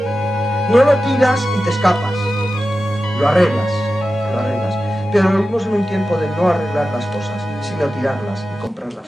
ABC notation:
X:1
M:6/8
L:1/16
Q:3/8=39
K:G#m
V:1 name="Violin"
g6 c'2 b2 d'2 | c'2 b2 a2 g6 | g12 |]
V:2 name="Violin"
c6 B6 | c8- c3 z | d12 |]
V:3 name="Viola"
B12 | c6 e3 z3 | B12 |]
V:4 name="Cello" clef=bass
G,,12- | G,,8- G,,3 z | G,,12 |]